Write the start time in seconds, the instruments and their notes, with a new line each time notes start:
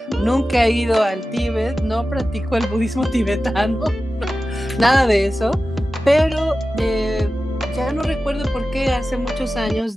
Already playing: clean electric guitar D5
0.08 808-style bass D2, ambient pad D3 A3 C4 F4, tine electric piano C4 D4 F4, kick, closed hi-hat
0.13 tine electric piano A4 D5, clean electric guitar C5
0.53 808-style bass D2, kick, closed hi-hat
0.70 clean electric guitar A#4
0.95 clean electric guitar D5, clap, closed hi-hat
1.09 closed hi-hat
1.23 closed hi-hat
1.36 808-style bass D2, clean electric guitar D5, kick, closed hi-hat
1.78 808-style bass D2, kick, closed hi-hat
2.20 808-style bass D2, kick, closed hi-hat
2.62 clean electric guitar C5, clap, closed hi-hat
3.00 808-style bass C2, ambient pad G3 A#3 E5, tine electric piano A#3 C4 E4, kick, closed hi-hat
3.04 ambient pad C3, tine electric piano G4 C5, clean electric guitar C5
3.27 closed hi-hat
3.45 closed hi-hat
3.86 808-style bass C2, clean electric guitar A4, kick, closed hi-hat
4.24 clean electric guitar F#4
4.28 clean electric guitar G4, clap, closed hi-hat
4.42 closed hi-hat
4.56 closed hi-hat
4.69 closed hi-hat
4.94 808-style bass C2, kick
5.11 closed hi-hat
5.53 808-style bass E2, kick, closed hi-hat
5.77 kick
5.95 clap, closed hi-hat
6.19 808-style bass C2, kick
6.32 clean electric guitar D#5
6.37 clean electric guitar E5, closed hi-hat, open hi-hat
6.61 closed hi-hat
6.74 tine electric piano A3 C4 E4, closed hi-hat
6.78 808-style bass F1, ambient pad F3 A4, tine electric piano F4 C5, clean electric guitar C5, kick
7.19 808-style bass C2, kick, closed hi-hat
7.62 clean electric guitar D5, clap, closed hi-hat
7.75 closed hi-hat
7.89 closed hi-hat
8.03 808-style bass F1, clean electric guitar D5, kick, closed hi-hat
8.44 808-style bass F1, clean electric guitar C5, kick, closed hi-hat
8.86 808-style bass F1, clean electric guitar C5, kick, closed hi-hat
9.28 clean electric guitar D5, clap, closed hi-hat
9.66 ambient pad D3 A#3 F4, tine electric piano A#3 D4 F4
9.70 808-style bass A#1, tine electric piano A4 D5, clean electric guitar D5, kick, closed hi-hat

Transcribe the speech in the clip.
nunca he ido al Tíbet, no practico el budismo tibetano, nada de eso, pero eh, ya no recuerdo por qué hace muchos años